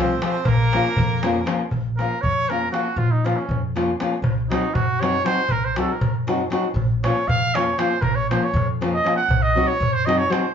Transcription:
Already playing: C2 A3
0.00 F3 C4 F4 C5
0.21 F3 A3 C4 F4 C5, darbuka tek
0.45 A#1 A#3 A#4, darbuka dum
0.59 darbuka tek
0.73 F3 A#3 C#4 F4, darbuka tek
0.85 darbuka tek
0.97 F2, darbuka dum
1.10 darbuka tek
1.23 F3 A#3 C#4 F4, darbuka tek
1.36 darbuka tek
1.46 F3 A#3 C#4 F4, darbuka tek
1.59 darbuka tek
1.71 A#1, darbuka dum
1.97 F3 A#3 C#4 F4 A#4, darbuka tek
2.11 darbuka tek
2.21 F2 C#5, darbuka dum
2.49 F3 A#3 C#4 F4 A#4, darbuka tek
2.62 darbuka tek
2.72 F3 A#3 C#4 F4 F#4, darbuka tek
2.96 A#1 F4, darbuka dum
3.11 D#4
3.24 F3 A#3 C#4 F4, darbuka tek
3.37 C#4, darbuka tek
3.49 F2, darbuka dum
3.76 F3 A#3 C#4 F4, darbuka tek
3.88 darbuka tek
4.00 F3 A#3 C#4 F4, darbuka tek
4.22 C2, darbuka dum
4.50 F#3 C4 D#4 F#4, darbuka tek
4.64 darbuka tek
4.74 F#2 F#4, darbuka dum
5.01 F#3 C4 D#4 F#4 C#5, darbuka tek
5.14 darbuka tek
5.24 F#3 C4 D#4 F#4 C5, darbuka tek
5.49 C2 A#4, darbuka dum
5.62 C5, darbuka tek
5.76 F#3 C4 D#4 F#4 A4, darbuka tek
5.89 A#4, darbuka tek
6.01 F#2, darbuka dum
6.15 darbuka tek
6.27 F#3 C4 D#4 F#4, darbuka tek
6.40 darbuka tek
6.50 F#3 C4 D#4 F#4, darbuka tek
6.65 darbuka tek
6.74 A#1, darbuka dum
7.04 F3 A#3 C#4 F4 C#5, darbuka tek
7.17 darbuka tek
7.28 F2 F5, darbuka dum
7.54 F3 A#3 C#4 F4 C#5, darbuka tek
7.67 darbuka tek
7.78 F3 A#3 C#4 F4 C5, darbuka tek
8.01 A#1 A#4, darbuka dum
8.15 C#5
8.30 F3 A#3 C#4 F4 C5, darbuka tek
8.44 C#5, darbuka tek
8.54 F2, darbuka dum
8.81 F3 A#3 C#4 F4, darbuka tek
8.93 D#5, darbuka tek
9.04 F3 A#3 C#4 F4, darbuka tek
9.16 F#5
9.28 C2, darbuka dum
9.42 D#5
9.55 F#3 C4 D#4 F#4
9.67 C#5, darbuka tek
9.80 F#2, darbuka dum
9.94 C5
10.06 F#3 C4 D#4 F#4 D#5, darbuka tek
10.18 C#5, darbuka tek
10.29 F#3 C4 D#4 F#4 C5, darbuka tek

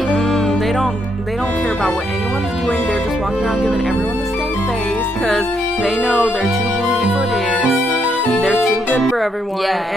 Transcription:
0.06 G2 B3 D4 D5
1.38 E2 E4 C5 E5
1.80 A2 A4 A5
2.01 G2 G4 B4 G5
2.44 F2 F4 F5
2.65 E2 E4 C5 E5
3.07 D2 D4 D5
3.28 C2 C4 A4 C5
3.51 G4
3.71 B4
3.91 F2 A4 A5
4.13 C4
4.34 D6
4.54 G2 E4 G4 C6
4.74 E4 A5
4.97 A#5
5.16 A2 F4 A5
5.37 F4
5.59 G5
5.78 A2 A4 F5
5.99 F4
6.40 G2 F4 B4 G5
6.62 F4
6.83 C6
7.02 G2 B5
7.23 F4
7.43 A5
7.64 C3 G5
7.86 E4
8.03 B5
8.25 B2 F4 A4 A5
8.46 F4 F5
8.66 G5
8.87 C3 E4 G4 E5

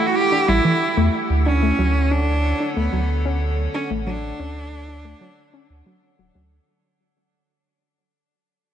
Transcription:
Already playing: E4 A4 F#5 G5
0.07 F#4
0.16 G4
0.32 D4
0.48 A1 G3 E4
0.65 E3
0.97 E2 A3
1.30 D2
1.46 D3 C#4 D4 A4 C#5 F#5
1.62 A3
1.79 D2 F#3
2.11 C#4 D4
2.60 D4
2.77 D2 A3 B3
2.93 D2 F#3
3.25 C#4
3.74 C#4 D4
3.91 A1 A3
4.07 F#3 D4
4.39 D2 C#4
4.88 D4
5.05 A3
5.21 F#3
5.54 C#4
5.70 D2
5.86 F#3
6.19 D1 F#3
6.35 D2 F#3

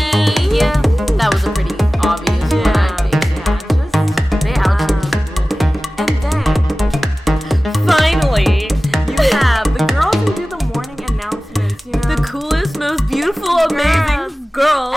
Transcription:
0.13 G#2 G#3, closed hi-hat, high woodblock
0.27 closed hi-hat, low bongo
0.37 finger snap, kick, closed hi-hat
0.51 G#1, closed hi-hat, low bongo
0.60 G#1 G#3, closed hi-hat, mid tom, cowbell
0.74 G#1, closed hi-hat, mid tom
0.84 kick, closed hi-hat, low bongo
0.98 G#3, closed hi-hat
1.08 G#1, closed hi-hat, low bongo
1.22 closed hi-hat, mid tom
1.32 finger snap, kick, closed hi-hat
1.46 G#3, closed hi-hat, low bongo
1.56 G#1, closed hi-hat, high woodblock
1.70 closed hi-hat, low bongo
1.79 G#3, kick, closed hi-hat
1.94 kick, cowbell
2.03 G#3, closed hi-hat, low bongo, high woodblock
2.17 closed hi-hat
2.27 G#3, finger snap, kick, closed hi-hat, low bongo
2.41 B1 D#3, closed hi-hat
2.51 G#2 D#4, closed hi-hat
2.65 G#1 G#3, closed hi-hat, low bongo, high woodblock
2.75 kick, closed hi-hat, low bongo
2.89 closed hi-hat
2.98 G#1, closed hi-hat, cowbell
3.13 D#3, closed hi-hat, mid tom, low bongo
3.22 finger snap, kick, closed hi-hat
3.36 closed hi-hat, low bongo
3.46 G#1 G#3, closed hi-hat, high woodblock
3.60 closed hi-hat
3.70 kick, closed hi-hat, low bongo
3.94 G#2 D#3, closed hi-hat, low bongo, high woodblock
4.08 closed hi-hat
4.18 finger snap, kick, closed hi-hat
4.32 G#1 G#3, closed hi-hat, cowbell, low bongo
4.41 G#1, closed hi-hat, mid tom
4.55 G#1, closed hi-hat, mid tom, low bongo
4.65 kick, closed hi-hat
4.79 D#3, closed hi-hat
4.89 G#1, closed hi-hat, low bongo
5.03 closed hi-hat, mid tom
5.13 G#3, finger snap, kick, closed hi-hat, low bongo
5.27 closed hi-hat
5.36 G#1, closed hi-hat, high woodblock
5.51 closed hi-hat, low bongo
5.60 D#3, kick, closed hi-hat, cowbell
5.74 low bongo
5.84 closed hi-hat, high woodblock
5.98 G#3, closed hi-hat
6.08 finger snap, kick, closed hi-hat, low bongo
6.22 B1, closed hi-hat
6.32 G#2, closed hi-hat, low bongo
6.46 G#1 D#3, closed hi-hat, high woodblock
6.56 kick, closed hi-hat
6.70 closed hi-hat, low bongo
6.79 G#1 G#3, closed hi-hat
6.94 closed hi-hat, mid tom, cowbell, low bongo
7.03 finger snap, kick, closed hi-hat
7.17 closed hi-hat
7.27 G#1 D#3, closed hi-hat, low bongo, high woodblock
7.41 closed hi-hat
7.51 kick, closed hi-hat, low bongo
7.65 G#3
7.75 G#2, closed hi-hat, high woodblock
7.89 closed hi-hat, low bongo
7.98 finger snap, kick, closed hi-hat
8.13 G#1 D#3, closed hi-hat, low bongo
8.22 G#1, closed hi-hat, mid tom, cowbell
8.36 G#1, closed hi-hat, mid tom
8.46 G#3, kick, closed hi-hat, low bongo
8.60 closed hi-hat
8.70 G#1, closed hi-hat, low bongo
8.84 closed hi-hat, mid tom
8.94 D#3, finger snap, kick, closed hi-hat
9.08 closed hi-hat, low bongo
9.18 G#1, closed hi-hat, high woodblock
9.32 G#3, finger snap, closed hi-hat, low bongo
9.41 kick, closed hi-hat
9.55 closed hi-hat, cowbell
9.65 G#1, closed hi-hat, low bongo, high woodblock
9.79 D#3, closed hi-hat
9.89 finger snap, kick, closed hi-hat, low bongo
10.03 closed hi-hat
10.13 G#2 G#3, snare, closed hi-hat
10.27 closed hi-hat, low bongo, high woodblock
10.37 closed hi-hat, low bongo
10.51 closed hi-hat
10.60 G#1, closed hi-hat, cowbell
10.75 closed hi-hat, mid tom, low bongo
10.84 closed hi-hat
10.98 closed hi-hat, low bongo
11.08 G#1, closed hi-hat, high woodblock
11.22 closed hi-hat
11.32 closed hi-hat, low bongo
11.56 G#2, closed hi-hat, low bongo, high woodblock
11.70 closed hi-hat
11.79 closed hi-hat
11.94 G#1, closed hi-hat, cowbell, low bongo
12.03 G#1, closed hi-hat, mid tom
12.17 G#1, closed hi-hat, mid tom, low bongo
12.27 closed hi-hat
12.41 closed hi-hat
12.51 G#1, closed hi-hat, low bongo
12.65 closed hi-hat, mid tom
12.75 closed hi-hat, low bongo
12.89 closed hi-hat
12.98 G#1, closed hi-hat, high woodblock
13.13 closed hi-hat, low bongo
13.22 closed hi-hat, cowbell
13.37 low bongo
13.46 closed hi-hat, high woodblock
13.60 closed hi-hat
13.70 closed hi-hat, low bongo
13.84 B1, closed hi-hat
13.94 G#2, closed hi-hat, low bongo
14.08 G#1, closed hi-hat, high woodblock

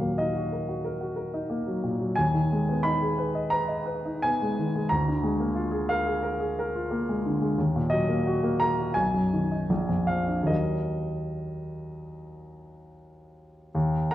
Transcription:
Already playing: D#2 A#2 F#3 F5
0.01 A#3
0.18 D#4 D#5
0.35 F#4
0.52 A#4
0.68 F#4
0.84 A#4
1.01 F#4
1.16 A#4
1.34 D#4
1.50 A#3
1.67 F#3
1.83 A#2
1.99 F#3
2.16 D#2 G#5
2.34 D#3
2.52 G#3
2.69 B3
2.83 D#4 B5
3.02 G#4
3.18 B4
3.35 D#5
3.50 B4 A#5
3.68 D#5
3.86 B4
4.05 D#4
4.22 B3 G#5
4.42 G#3
4.59 D#3
4.76 G#3
4.89 D2 A#5
5.08 D3
5.23 G#3
5.39 A#3
5.55 F4
5.71 G#4
5.89 A#4 F5
6.06 G#4
6.23 A#4
6.40 G#4
6.59 A#4
6.75 F4
6.91 A#3
7.09 G#3
7.26 D3
7.42 G#3
7.58 D#2
7.76 A#2
7.90 F#3 D#5
8.09 A#3
8.27 F#4
8.43 A#3
8.60 A#4 A#5
8.78 F#4
8.94 B1 G#5
9.14 F#2
9.33 D#3
9.51 D#4
9.70 A#1
9.89 F2
10.07 F3 F5
10.28 D4
10.43 D#2 F#3 D#4 A#4 D#5
13.75 D#2
14.11 A#4 A#5

